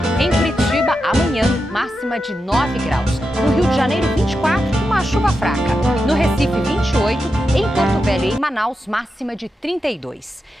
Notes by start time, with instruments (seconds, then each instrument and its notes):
Already playing: fingered electric bass F2, nylon-string guitar D3
0.03 nylon-string guitar A3 B3 F4, cavaquinho D4 A4 B4 F5, clarinet A4, cross-stick, closed hi-hat
0.16 cavaquinho A4 B4 F5, clarinet D5, kick, closed hi-hat
0.31 fingered electric bass E2, nylon-string guitar E3 G#3 B3, cavaquinho G#4 B4 E5, clarinet E5, kick, snare
0.46 clarinet G#4
0.58 fingered electric bass E2, nylon-string guitar E3 G#3 B3, cavaquinho G#4 B4 E5, clarinet B4, kick, snare
0.71 clarinet E5
0.87 clarinet D5
1.01 clarinet C5
1.13 fingered electric bass E2, nylon-string guitar E3 G#3 B3, cavaquinho G#4 B4 E5, clarinet B4, kick, snare
1.27 clarinet A4
1.42 fingered electric bass G1, nylon-string guitar F3 G3 B3, cavaquinho G4 B4 D5, clarinet B4, kick, snare
1.57 clarinet D4
1.70 clarinet F4
1.83 clarinet A4
1.97 clarinet B4
2.51 fingered electric bass C2, nylon-string guitar C3 G3 C4 E4, cavaquinho E4 G4 C5 E5, kick, cross-stick, closed hi-hat
2.66 closed hi-hat
2.79 cavaquinho E4 G4 C5 E5, cross-stick, closed hi-hat
2.90 fingered electric bass C2, nylon-string guitar G3 C4 E4, cavaquinho E4 G4 C5 E5, kick, closed hi-hat
3.07 fingered electric bass C2, nylon-string guitar G2, kick, cross-stick, closed hi-hat
3.20 nylon-string guitar G3 C4 E4, cavaquinho G4 C5 E5
3.34 trombone A3, cavaquinho E4 G4 C5 E5, closed hi-hat
3.45 fingered electric bass G2, nylon-string guitar G3 C4 E4, kick, cross-stick
3.61 fingered electric bass G2, nylon-string guitar C3 G3 C4 E4, trombone C4, cavaquinho E4 G4 C5 E5, kick, closed hi-hat
3.76 trombone B3, cross-stick
3.89 trombone A3, cavaquinho E4 G4 C5 E5, closed hi-hat
4.01 nylon-string guitar G3 C4 E4, cavaquinho E4 G4 C5 E5, kick, cross-stick, closed hi-hat
4.17 nylon-string guitar G2, fingered electric bass G2, trombone G3, kick, closed hi-hat
4.32 cavaquinho G4 C5 E5
4.43 nylon-string guitar G3 C4 E4, cavaquinho E4 G4 C5 E5, cross-stick, closed hi-hat
4.55 fingered electric bass G2, cavaquinho G4 C5 E5, kick, closed hi-hat
4.72 fingered electric bass C2, nylon-string guitar C3 F3 A3 D4, cavaquinho D4 A4 D5 F5, kick, cross-stick, closed hi-hat
4.99 cavaquinho D4 A4 D5 F5, cross-stick, closed hi-hat
5.11 fingered electric bass C2, nylon-string guitar F3 A3 D4, cavaquinho D4 A4 D5 F5, kick
5.27 fingered electric bass C2, nylon-string guitar C3, kick, cross-stick, closed hi-hat
5.41 nylon-string guitar F3 A3 D4, cavaquinho A4 D5 F5
5.54 trombone F3, cavaquinho D4 A4 D5 F5, closed hi-hat
5.66 fingered electric bass C2, nylon-string guitar F3 A3 D4, kick, cross-stick
5.82 fingered electric bass C2, nylon-string guitar C3 F3 A3 D4, trombone B3, cavaquinho D4 A4 D5 F5, kick, closed hi-hat
5.97 trombone A3, cross-stick
6.09 trombone G3, cavaquinho D4 A4 D5 F5, closed hi-hat
6.22 nylon-string guitar F3 A3 D4, cavaquinho D4 A4 D5 F5, kick, cross-stick
6.37 fingered electric bass C2, nylon-string guitar C3, trombone F3, kick, closed hi-hat
6.53 cavaquinho A4 D5 F5
6.64 nylon-string guitar F3 A3 D4, cavaquinho D4 A4 D5 F5, cross-stick, closed hi-hat
6.76 fingered electric bass C2, cavaquinho A4 D5 F5, kick
6.93 fingered electric bass D2, nylon-string guitar D3 A3 C4 F4, cavaquinho D4 A4 C5 F5, kick, cross-stick, closed hi-hat
7.07 closed hi-hat
7.19 cavaquinho D4 A4 C5 F5, cross-stick, closed hi-hat
7.31 fingered electric bass D2, nylon-string guitar A3, cavaquinho D4 A4 C5 F5, kick, closed hi-hat
7.35 nylon-string guitar C4 F4
7.48 fingered electric bass D2, nylon-string guitar A2, kick, cross-stick, closed hi-hat
7.63 nylon-string guitar A3 C4 F4, cavaquinho A4 C5 F5
7.75 trombone G3, cavaquinho D4 A4 C5 F5, closed hi-hat
7.87 fingered electric bass A1, nylon-string guitar A3 C4 F4, kick, cross-stick
8.03 fingered electric bass A1, nylon-string guitar D3 A3 C4 F4, cavaquinho D4 A4 C5 F5, kick, closed hi-hat
8.18 cross-stick
8.30 cavaquinho D4 A4 C5 F5, closed hi-hat